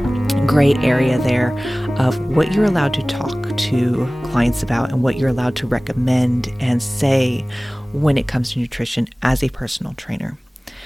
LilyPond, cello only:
\new Staff \with { instrumentName = "Cello" } { \clef bass \time 7/8 \key gis \dorian \tempo 4 = 123 gis,4. dis4 gis,4 | gis,4. dis4 gis,4 | gis,4. dis4 gis,4 | gis,2.~ gis,8~ |
gis,2.~ gis,8 | }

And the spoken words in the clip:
gray area there of what you're allowed to talk to clients about and what you're allowed to recommend and say when it comes to nutrition as a personal trainer.